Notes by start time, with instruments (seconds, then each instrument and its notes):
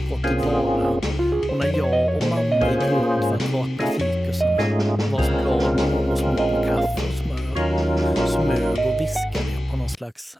Already playing: tonewheel organ C2
0.24 tonewheel organ A#3 C4 C#4 F4 G#4, ride
0.42 tonewheel organ A#1, ride
0.63 tonewheel organ G#1
0.82 tonewheel organ F1
1.02 tonewheel organ C#2, snare, hi-hat pedal, ride
1.19 hollow-body jazz guitar F4
1.32 hollow-body jazz guitar G#4
1.42 tonewheel organ C#2, ride
1.49 hollow-body jazz guitar C5
1.61 tonewheel organ F2, hollow-body jazz guitar C#5, ride
1.74 hollow-body jazz guitar C5
1.84 hollow-body jazz guitar C#5
1.93 hollow-body jazz guitar D#5
2.08 hollow-body jazz guitar C#5
2.20 tonewheel organ A#2, hollow-body jazz guitar C5, snare, hi-hat pedal, ride
2.37 hollow-body jazz guitar C#5
2.52 hollow-body jazz guitar D#5
2.61 tonewheel organ A#3 C#4 F4 G#4 C5, kick, ride
2.69 hollow-body jazz guitar C5
2.80 tonewheel organ C#3, hollow-body jazz guitar C#5, ride
2.99 tonewheel organ A#2
3.19 tonewheel organ G#2
3.40 tonewheel organ C3, snare, hi-hat pedal, ride
3.79 tonewheel organ C3 A3 C#4 D#4 F4 G#4, ride
3.99 tonewheel organ F2, hollow-body jazz guitar C#5, ride
4.41 hollow-body jazz guitar D#5
4.58 tonewheel organ G#2 A3 C#4 D#4 F4 G#4, snare, hi-hat pedal
4.79 snare
4.99 snare
5.18 tonewheel organ C#2 G#3 C4 C#4 F4 A#4, kick, crash
5.59 snare
5.77 tonewheel organ C#2, snare, hi-hat pedal, ride
6.18 ride
6.37 tonewheel organ A#1, hollow-body jazz guitar D#5, ride
6.77 hollow-body jazz guitar F5
6.96 tonewheel organ C2, snare, hi-hat pedal, ride
7.37 ride
7.55 tonewheel organ D#2 F#3 C#4 D#4 F4 A#4, ride
7.76 snare
7.96 snare
8.16 tonewheel organ A#1, snare, hi-hat pedal, ride
8.56 ride
8.75 tonewheel organ G#1, hollow-body jazz guitar D#5, ride
9.16 hollow-body jazz guitar F#5
9.35 tonewheel organ C2, snare, hi-hat pedal, ride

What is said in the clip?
gått i dvala. Och när jag och mamma gick runt för att vattna fikusarna, vars blad mormor smort med kaffe och smör, smög och viskade jag på någon slags